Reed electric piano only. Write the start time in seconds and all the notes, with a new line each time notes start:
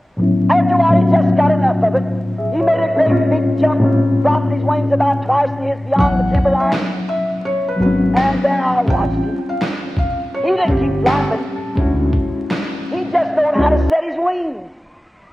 0.17 A2 F#3 B3 C#4
0.22 E4
0.89 A2 F#3 B3 C#4
0.94 F4
1.01 F#4
2.38 G#4 E5
2.61 E4 C#5
2.74 B4
2.96 C#4 A4
3.06 A2 G3 C4
3.10 C#4 F4
3.80 A2 G3 C4
3.84 C#4 F4
5.96 F#3 B3 C#4
6.01 E4
7.76 F#3 B3 C4
7.81 F#4
7.86 C#4
8.85 G3 C4 C#4
8.90 F4
10.65 G3 C4 C#4
10.70 G4
11.76 G#3 C#4 E4
11.81 F#4
13.55 G#3 C#4 E4
13.61 F#4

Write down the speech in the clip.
After a while, he just got enough of it. He made a great big jump, dropped his wings about twice, and he was beyond the timberline. And then I watched him. He didn't keep flapping. He just knowed how to set his wings.